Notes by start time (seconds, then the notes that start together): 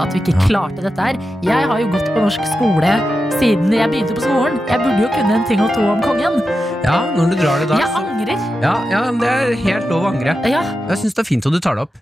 0.04 F#3 C#4 F#4 F#5
0.52 C#3
1.00 F#2
1.46 D#3 D#4 G4 A#4
1.71 D#4
1.94 D#3 D5
2.06 D#5
2.16 D#4 F5
2.39 D#3 G5
2.52 G#5
2.63 D#4 G5
2.86 D3 F4 G#4 F5
2.98 D#5
3.09 D4 D5
3.31 D3 C5
3.55 D4
3.76 D#3 D#4 G4 A#4
4.01 D#4
4.22 F3 C4 G#4 C5
4.46 F4
4.67 F3 D#5
4.80 F5
4.89 F4 G5
5.12 F3 G#5
5.25 A#5
5.35 F4 G#5
5.58 E3 C4 G4 G5
5.69 F5
5.79 E4 E5
6.02 E3 D5
6.25 E4
6.47 F3 C4 F4 C5
6.71 F4
6.92 F3 D#4 F4 F5
7.16 F4
7.37 F3 D#5
7.61 F4
7.83 F3 G5
8.07 F4
8.29 A#2 D4 F4 G#5
8.53 A#3
8.75 A#2 A#5
8.99 A#3
9.20 A#2 D6
9.44 A#3
9.66 C3 C4 D#4 D5
9.90 C4
10.12 C3 D#5
10.24 F5
10.35 C4 G5
10.59 G#2 C4 D#4 F5
10.84 G#3